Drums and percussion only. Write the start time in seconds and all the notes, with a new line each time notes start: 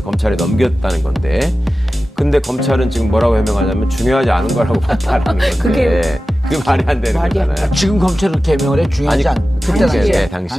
0.13 kick
0.39 open hi-hat
0.64 kick
0.90 open hi-hat
1.16 kick
1.41 open hi-hat
1.67 kick
1.93 open hi-hat
2.18 kick
2.44 open hi-hat
2.70 kick
2.95 open hi-hat
3.21 kick
3.47 open hi-hat
3.72 kick
3.98 open hi-hat
4.23 kick
4.49 open hi-hat
4.75 kick
5.00 open hi-hat
5.26 kick
5.52 open hi-hat
5.77 kick
6.03 open hi-hat
6.29 kick
6.54 open hi-hat
6.80 kick
7.05 open hi-hat
7.31 kick
7.57 open hi-hat
7.82 kick
8.08 open hi-hat
8.34 kick
8.59 open hi-hat
8.85 kick
9.11 open hi-hat
9.36 kick
9.62 open hi-hat
9.76 open hi-hat
9.88 kick
10.13 open hi-hat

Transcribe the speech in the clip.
검찰에 넘겼다는 건데 근데 검찰은 지금 뭐라고 해명하냐면 중요하지 않은 거라고 봤다라는 건데 그게 그게, 말이 안 되는 말이 안 거잖아요. 아, 지금 검찰을 개명을 해 중요하지 않. 그때 당시에, 당시에. 네, 당시에.